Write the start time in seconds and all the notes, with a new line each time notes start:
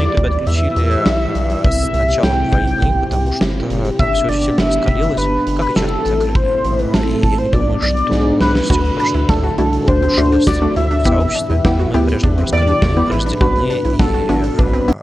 Already playing: E3 E4 G4 B4 D5
0.17 D2, kick, closed hi-hat
0.32 closed hi-hat
0.47 E2 E5, closed hi-hat
0.76 E2, closed hi-hat
0.91 closed hi-hat
1.06 B1, snare, closed hi-hat
1.35 B1, closed hi-hat
1.50 closed hi-hat
1.64 C2 C3 C4 E5, kick, closed hi-hat
1.94 C2, closed hi-hat
2.08 closed hi-hat
2.23 C2 G5, snare, closed hi-hat
2.53 B1, kick, closed hi-hat
2.67 closed hi-hat
2.82 C2, kick, closed hi-hat
3.11 C2, closed hi-hat
3.26 closed hi-hat
3.41 G1, snare, closed hi-hat
3.70 F#1, closed hi-hat
3.85 closed hi-hat
4.00 G1 B3 D4 E5, kick, closed hi-hat
4.29 G1 D5, closed hi-hat
4.44 closed hi-hat
4.58 G1 E5, snare, closed hi-hat
4.88 F#1, kick, closed hi-hat
5.03 closed hi-hat
5.17 G1 B4, closed hi-hat
5.47 G1, closed hi-hat
5.62 B4, closed hi-hat
5.76 F#1 A4, snare, closed hi-hat
6.06 A1 A3 C4 E4, closed hi-hat
6.20 closed hi-hat
6.35 C5, kick, closed hi-hat
6.64 A1, closed hi-hat
6.79 B4, closed hi-hat
6.94 A1 A4, snare, closed hi-hat
7.23 A1, kick, closed hi-hat
7.38 C5, closed hi-hat
7.53 B1 F#3 B3 D4 D5, kick, closed hi-hat
7.82 B1 D5, closed hi-hat
7.97 closed hi-hat
8.11 B1, snare
8.41 C2 B4, snare
8.56 snare
8.70 D2 D3 A3 D4 F#4 A4 B4, kick, crash
8.85 closed hi-hat
9.00 D4, closed hi-hat
9.14 D2 E4, closed hi-hat
9.29 D2 A3 D4 A4, kick, snare
9.44 F#4, closed hi-hat
9.58 C2 A3 D4 E4 F#4, closed hi-hat
9.73 closed hi-hat
9.88 D2 D4 C5, kick, closed hi-hat
10.02 C4, closed hi-hat
10.17 D2 A3 D4 F#4, closed hi-hat
10.32 D4, closed hi-hat
10.47 D2 F#4 D5, kick, snare
10.61 A3 D4 F#4, closed hi-hat
10.76 D2 E4 E5, closed hi-hat
10.91 D4, closed hi-hat
11.05 E2 E3 B3 E4 G4 B4, kick, closed hi-hat
11.20 closed hi-hat
11.35 D4, closed hi-hat
11.50 E2 E4, closed hi-hat
11.64 E2 B3 E4 G4, kick, snare
11.79 F#4, closed hi-hat
11.94 D2 B3 E4 G4, closed hi-hat
12.08 closed hi-hat
12.23 E2 D4, kick, closed hi-hat
12.38 C4, closed hi-hat
12.53 E2 B3 E4 G4 D5, closed hi-hat
12.67 D4, closed hi-hat
12.82 E2 F#4, kick, snare
12.96 B3 E4 G4, closed hi-hat
13.11 A1 E4 B4, closed hi-hat
13.26 D4, closed hi-hat
13.41 B1 B3 D4 F#4 B4, kick, closed hi-hat
13.56 closed hi-hat
13.70 D4, closed hi-hat
13.85 B1 E4, closed hi-hat
14.00 B1 B3 D4 F#4 A4, kick, snare
14.14 F#4, closed hi-hat
14.29 A1 B3 D4 E4 F#4, closed hi-hat
14.44 closed hi-hat
14.58 B1 D4 B4, kick, closed hi-hat
14.73 C4, closed hi-hat
14.88 B1 B3 D4 E4, closed hi-hat